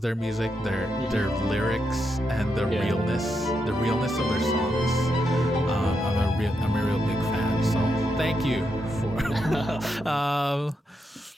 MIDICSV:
0, 0, Header, 1, 7, 480
1, 0, Start_track
1, 0, Key_signature, 0, "minor"
1, 0, Tempo, 497100
1, 188, Time_signature, 3, 2, 24, 8
1, 3544, Tempo, 529101
1, 4984, Tempo, 603622
1, 8927, End_track
2, 0, Start_track
2, 0, Title_t, "Violin section"
2, 0, Program_c, 0, 48
2, 179, Note_on_c, 0, 76, 57
2, 411, Note_off_c, 0, 76, 0
2, 430, Note_on_c, 0, 81, 52
2, 553, Note_off_c, 0, 81, 0
2, 557, Note_on_c, 0, 79, 52
2, 672, Note_on_c, 0, 81, 60
2, 678, Note_off_c, 0, 79, 0
2, 1039, Note_off_c, 0, 81, 0
2, 1050, Note_on_c, 0, 84, 57
2, 1166, Note_off_c, 0, 84, 0
2, 1174, Note_on_c, 0, 83, 60
2, 1403, Note_on_c, 0, 81, 57
2, 1407, Note_off_c, 0, 83, 0
2, 1450, Note_off_c, 0, 81, 0
2, 1527, Note_on_c, 0, 83, 58
2, 1640, Note_off_c, 0, 83, 0
2, 1650, Note_on_c, 0, 81, 72
2, 2001, Note_off_c, 0, 81, 0
2, 2017, Note_on_c, 0, 79, 50
2, 2119, Note_on_c, 0, 76, 54
2, 2122, Note_off_c, 0, 79, 0
2, 2825, Note_off_c, 0, 76, 0
2, 3062, Note_on_c, 0, 77, 71
2, 3139, Note_off_c, 0, 77, 0
2, 3313, Note_on_c, 0, 83, 68
2, 3427, Note_off_c, 0, 83, 0
2, 3434, Note_on_c, 0, 81, 65
2, 3481, Note_off_c, 0, 81, 0
2, 3556, Note_on_c, 0, 83, 75
2, 3890, Note_off_c, 0, 83, 0
2, 3902, Note_on_c, 0, 86, 80
2, 4008, Note_on_c, 0, 84, 97
2, 4012, Note_off_c, 0, 86, 0
2, 4247, Note_off_c, 0, 84, 0
2, 4247, Note_on_c, 0, 83, 89
2, 4366, Note_off_c, 0, 83, 0
2, 4376, Note_on_c, 0, 81, 88
2, 4491, Note_on_c, 0, 84, 93
2, 4494, Note_off_c, 0, 81, 0
2, 4853, Note_off_c, 0, 84, 0
2, 4867, Note_on_c, 0, 83, 85
2, 4916, Note_off_c, 0, 83, 0
2, 4983, Note_on_c, 0, 81, 79
2, 5046, Note_off_c, 0, 81, 0
2, 5208, Note_on_c, 0, 79, 86
2, 5255, Note_off_c, 0, 79, 0
2, 5320, Note_on_c, 0, 81, 75
2, 5369, Note_off_c, 0, 81, 0
2, 5437, Note_on_c, 0, 80, 84
2, 5925, Note_off_c, 0, 80, 0
2, 5939, Note_on_c, 0, 81, 72
2, 8483, Note_off_c, 0, 81, 0
2, 8927, End_track
3, 0, Start_track
3, 0, Title_t, "Violin section"
3, 0, Program_c, 1, 48
3, 190, Note_on_c, 1, 72, 37
3, 194, Note_on_c, 1, 69, 39
3, 644, Note_off_c, 1, 72, 0
3, 646, Note_off_c, 1, 69, 0
3, 680, Note_on_c, 1, 76, 46
3, 681, Note_on_c, 1, 72, 43
3, 1154, Note_off_c, 1, 72, 0
3, 1163, Note_on_c, 1, 74, 39
3, 1630, Note_off_c, 1, 74, 0
3, 1639, Note_on_c, 1, 72, 40
3, 1640, Note_off_c, 1, 72, 0
3, 1640, Note_off_c, 1, 76, 0
3, 1640, Note_on_c, 1, 72, 38
3, 2112, Note_off_c, 1, 72, 0
3, 2123, Note_on_c, 1, 72, 42
3, 2578, Note_off_c, 1, 72, 0
3, 2586, Note_on_c, 1, 69, 46
3, 2590, Note_on_c, 1, 72, 46
3, 3050, Note_off_c, 1, 69, 0
3, 3052, Note_off_c, 1, 72, 0
3, 3062, Note_on_c, 1, 69, 48
3, 3062, Note_on_c, 1, 74, 47
3, 3537, Note_off_c, 1, 69, 0
3, 3537, Note_off_c, 1, 74, 0
3, 3547, Note_on_c, 1, 67, 55
3, 3548, Note_on_c, 1, 74, 52
3, 4001, Note_off_c, 1, 67, 0
3, 4002, Note_off_c, 1, 74, 0
3, 4010, Note_on_c, 1, 69, 53
3, 4010, Note_on_c, 1, 72, 61
3, 4479, Note_off_c, 1, 72, 0
3, 4481, Note_off_c, 1, 69, 0
3, 4489, Note_on_c, 1, 72, 58
3, 4492, Note_on_c, 1, 69, 62
3, 5429, Note_off_c, 1, 72, 0
3, 5430, Note_off_c, 1, 69, 0
3, 5446, Note_on_c, 1, 76, 57
3, 5448, Note_on_c, 1, 71, 51
3, 5745, Note_off_c, 1, 76, 0
3, 5746, Note_off_c, 1, 71, 0
3, 5945, Note_on_c, 1, 69, 51
3, 5948, Note_on_c, 1, 76, 53
3, 8489, Note_off_c, 1, 69, 0
3, 8493, Note_off_c, 1, 76, 0
3, 8927, End_track
4, 0, Start_track
4, 0, Title_t, "Viola section"
4, 0, Program_c, 2, 48
4, 184, Note_on_c, 2, 64, 47
4, 185, Note_on_c, 2, 60, 45
4, 1121, Note_off_c, 2, 64, 0
4, 1156, Note_on_c, 2, 62, 45
4, 1626, Note_off_c, 2, 62, 0
4, 1636, Note_on_c, 2, 64, 44
4, 2073, Note_off_c, 2, 60, 0
4, 2103, Note_off_c, 2, 64, 0
4, 2115, Note_on_c, 2, 64, 48
4, 2116, Note_on_c, 2, 55, 40
4, 2346, Note_off_c, 2, 64, 0
4, 2354, Note_on_c, 2, 67, 54
4, 2588, Note_off_c, 2, 55, 0
4, 2588, Note_off_c, 2, 67, 0
4, 2589, Note_on_c, 2, 65, 57
4, 2590, Note_on_c, 2, 57, 51
4, 2810, Note_off_c, 2, 65, 0
4, 2822, Note_on_c, 2, 65, 57
4, 3046, Note_off_c, 2, 57, 0
4, 3057, Note_on_c, 2, 57, 55
4, 3531, Note_off_c, 2, 65, 0
4, 3534, Note_off_c, 2, 57, 0
4, 3544, Note_on_c, 2, 59, 54
4, 3545, Note_on_c, 2, 67, 51
4, 4009, Note_off_c, 2, 59, 0
4, 4009, Note_off_c, 2, 67, 0
4, 4010, Note_on_c, 2, 57, 67
4, 4010, Note_on_c, 2, 66, 65
4, 4481, Note_off_c, 2, 57, 0
4, 4488, Note_on_c, 2, 64, 74
4, 4489, Note_on_c, 2, 60, 65
4, 4490, Note_off_c, 2, 66, 0
4, 4967, Note_off_c, 2, 60, 0
4, 4978, Note_on_c, 2, 60, 56
4, 5433, Note_off_c, 2, 64, 0
4, 5435, Note_off_c, 2, 60, 0
4, 5441, Note_on_c, 2, 59, 59
4, 5442, Note_on_c, 2, 64, 54
4, 5506, Note_off_c, 2, 64, 0
4, 5742, Note_off_c, 2, 59, 0
4, 5934, Note_on_c, 2, 60, 63
4, 5934, Note_on_c, 2, 64, 63
4, 8478, Note_off_c, 2, 60, 0
4, 8478, Note_off_c, 2, 64, 0
4, 8927, End_track
5, 0, Start_track
5, 0, Title_t, "Timpani"
5, 0, Program_c, 3, 47
5, 5445, Note_on_c, 3, 40, 31
5, 5510, Note_off_c, 3, 40, 0
5, 5520, Note_on_c, 3, 40, 35
5, 5579, Note_off_c, 3, 40, 0
5, 5589, Note_on_c, 3, 40, 40
5, 5656, Note_off_c, 3, 40, 0
5, 5666, Note_on_c, 3, 40, 50
5, 5728, Note_off_c, 3, 40, 0
5, 5737, Note_on_c, 3, 40, 57
5, 5798, Note_off_c, 3, 40, 0
5, 5808, Note_on_c, 3, 40, 70
5, 5879, Note_off_c, 3, 40, 0
5, 5936, Note_on_c, 3, 45, 64
5, 5995, Note_off_c, 3, 45, 0
5, 5995, Note_on_c, 3, 45, 64
5, 6052, Note_off_c, 3, 45, 0
5, 6052, Note_on_c, 3, 45, 69
5, 6109, Note_off_c, 3, 45, 0
5, 6109, Note_on_c, 3, 45, 58
5, 6168, Note_off_c, 3, 45, 0
5, 6169, Note_on_c, 3, 45, 68
5, 6228, Note_off_c, 3, 45, 0
5, 6229, Note_on_c, 3, 45, 60
5, 6287, Note_off_c, 3, 45, 0
5, 6287, Note_on_c, 3, 45, 67
5, 6346, Note_off_c, 3, 45, 0
5, 6346, Note_on_c, 3, 45, 60
5, 6405, Note_off_c, 3, 45, 0
5, 6405, Note_on_c, 3, 45, 70
5, 6464, Note_off_c, 3, 45, 0
5, 6465, Note_on_c, 3, 45, 57
5, 6524, Note_off_c, 3, 45, 0
5, 6525, Note_on_c, 3, 45, 70
5, 6583, Note_off_c, 3, 45, 0
5, 6583, Note_on_c, 3, 45, 62
5, 6640, Note_off_c, 3, 45, 0
5, 6640, Note_on_c, 3, 45, 63
5, 6698, Note_off_c, 3, 45, 0
5, 6698, Note_on_c, 3, 45, 59
5, 6757, Note_off_c, 3, 45, 0
5, 6759, Note_on_c, 3, 45, 64
5, 6818, Note_off_c, 3, 45, 0
5, 6821, Note_on_c, 3, 45, 60
5, 6880, Note_off_c, 3, 45, 0
5, 6886, Note_on_c, 3, 45, 65
5, 6945, Note_off_c, 3, 45, 0
5, 7004, Note_on_c, 3, 45, 68
5, 7063, Note_off_c, 3, 45, 0
5, 7063, Note_on_c, 3, 45, 65
5, 7122, Note_off_c, 3, 45, 0
5, 7123, Note_on_c, 3, 45, 65
5, 7182, Note_off_c, 3, 45, 0
5, 7184, Note_on_c, 3, 45, 62
5, 7239, Note_off_c, 3, 45, 0
5, 7239, Note_on_c, 3, 45, 66
5, 7295, Note_off_c, 3, 45, 0
5, 7295, Note_on_c, 3, 45, 67
5, 7354, Note_off_c, 3, 45, 0
5, 7359, Note_on_c, 3, 45, 60
5, 7418, Note_off_c, 3, 45, 0
5, 7418, Note_on_c, 3, 45, 64
5, 7477, Note_off_c, 3, 45, 0
5, 7478, Note_on_c, 3, 45, 63
5, 7532, Note_off_c, 3, 45, 0
5, 7532, Note_on_c, 3, 45, 61
5, 7591, Note_off_c, 3, 45, 0
5, 7593, Note_on_c, 3, 45, 69
5, 7651, Note_off_c, 3, 45, 0
5, 7651, Note_on_c, 3, 45, 62
5, 7710, Note_off_c, 3, 45, 0
5, 7710, Note_on_c, 3, 45, 66
5, 7768, Note_off_c, 3, 45, 0
5, 7768, Note_on_c, 3, 45, 57
5, 7826, Note_off_c, 3, 45, 0
5, 7826, Note_on_c, 3, 45, 70
5, 7882, Note_off_c, 3, 45, 0
5, 7882, Note_on_c, 3, 45, 67
5, 7941, Note_off_c, 3, 45, 0
5, 7943, Note_on_c, 3, 45, 68
5, 8002, Note_off_c, 3, 45, 0
5, 8002, Note_on_c, 3, 45, 60
5, 8061, Note_off_c, 3, 45, 0
5, 8062, Note_on_c, 3, 45, 65
5, 8121, Note_off_c, 3, 45, 0
5, 8122, Note_on_c, 3, 45, 65
5, 8181, Note_off_c, 3, 45, 0
5, 8183, Note_on_c, 3, 45, 63
5, 8240, Note_off_c, 3, 45, 0
5, 8240, Note_on_c, 3, 45, 62
5, 8294, Note_off_c, 3, 45, 0
5, 8294, Note_on_c, 3, 45, 63
5, 8353, Note_off_c, 3, 45, 0
5, 8353, Note_on_c, 3, 45, 61
5, 8412, Note_off_c, 3, 45, 0
5, 8413, Note_on_c, 3, 45, 67
5, 8472, Note_off_c, 3, 45, 0
5, 8927, End_track
6, 0, Start_track
6, 0, Title_t, "Cello section"
6, 0, Program_c, 4, 48
6, 186, Note_on_c, 4, 45, 38
6, 1122, Note_off_c, 4, 45, 0
6, 1166, Note_on_c, 4, 47, 41
6, 1631, Note_off_c, 4, 47, 0
6, 1643, Note_on_c, 4, 48, 42
6, 2589, Note_off_c, 4, 48, 0
6, 2589, Note_on_c, 4, 41, 53
6, 3052, Note_off_c, 4, 41, 0
6, 3066, Note_on_c, 4, 38, 55
6, 4009, Note_on_c, 4, 39, 64
6, 4012, Note_off_c, 4, 38, 0
6, 4489, Note_on_c, 4, 40, 60
6, 4490, Note_off_c, 4, 39, 0
6, 5429, Note_off_c, 4, 40, 0
6, 5448, Note_on_c, 4, 40, 60
6, 5511, Note_off_c, 4, 40, 0
6, 5944, Note_on_c, 4, 45, 58
6, 8488, Note_off_c, 4, 45, 0
6, 8927, End_track
7, 0, Start_track
7, 0, Title_t, "Double bass section"
7, 0, Program_c, 5, 48
7, 188, Note_on_c, 5, 33, 43
7, 1122, Note_off_c, 5, 33, 0
7, 1164, Note_on_c, 5, 35, 39
7, 1630, Note_off_c, 5, 35, 0
7, 1640, Note_on_c, 5, 36, 46
7, 2587, Note_off_c, 5, 36, 0
7, 2590, Note_on_c, 5, 29, 48
7, 3053, Note_off_c, 5, 29, 0
7, 3065, Note_on_c, 5, 38, 57
7, 4006, Note_on_c, 5, 39, 55
7, 4012, Note_off_c, 5, 38, 0
7, 4488, Note_off_c, 5, 39, 0
7, 4489, Note_on_c, 5, 28, 66
7, 5429, Note_off_c, 5, 28, 0
7, 5443, Note_on_c, 5, 28, 52
7, 5507, Note_off_c, 5, 28, 0
7, 5942, Note_on_c, 5, 33, 59
7, 8486, Note_off_c, 5, 33, 0
7, 8927, End_track
0, 0, End_of_file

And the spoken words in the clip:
their music, their mm-hmm. their lyrics, and the yeah. realness, the realness of their songs. Mm-hmm. Um, I'm a real I'm a real big fan. So thank you for. um,